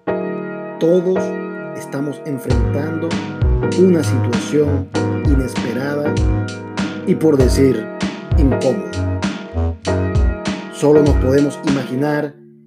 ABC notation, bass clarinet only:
X:1
M:4/4
L:1/16
Q:"Swing 16ths" 1/4=98
K:F#mix
V:1 name="Bass clarinet" clef=bass
z16 | G,,2 z4 B,,2 z2 G,,2 z2 F,, z | G,,2 F,, z4 z G,,2 z6 | F,,2 z4 G,,2 z2 F,,2 z2 E,, z |
F,,2 E,, z4 z F,,2 z6 |]